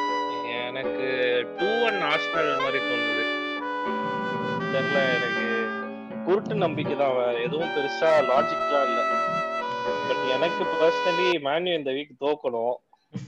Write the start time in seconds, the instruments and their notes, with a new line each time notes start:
Already playing: steel-string acoustic guitar G#3 D4 G#4, harmonica B5
0.08 steel-string acoustic guitar E2
0.56 steel-string acoustic guitar G#3
0.83 steel-string acoustic guitar E2 G#3 D4 G#4
1.32 steel-string acoustic guitar G#3
1.58 steel-string acoustic guitar E2, harmonica G5
2.10 harmonica D5
2.33 steel-string acoustic guitar E2 G#4, harmonica E5
2.60 harmonica D5
2.80 steel-string acoustic guitar D4
3.09 steel-string acoustic guitar F#2
3.56 steel-string acoustic guitar G#2
3.61 harmonica B4
3.85 steel-string acoustic guitar A2 G3 C#4 G4
4.33 steel-string acoustic guitar G3
4.60 steel-string acoustic guitar A2, harmonica G4
5.36 steel-string acoustic guitar A2 C#4
5.82 steel-string acoustic guitar C#4
6.10 steel-string acoustic guitar A2
6.57 steel-string acoustic guitar G3
6.84 steel-string acoustic guitar A#2 G3 C#4 G4
7.33 steel-string acoustic guitar G3
7.60 steel-string acoustic guitar A#2, harmonica G5
8.11 harmonica E5
8.35 steel-string acoustic guitar A#2 G4, harmonica E5
8.60 harmonica E5
8.83 steel-string acoustic guitar C#4
9.10 steel-string acoustic guitar A#2
9.58 steel-string acoustic guitar G3, harmonica B4
9.85 steel-string acoustic guitar E2 G#3 D4 G#4
10.34 steel-string acoustic guitar G#3
10.61 steel-string acoustic guitar E2, harmonica B4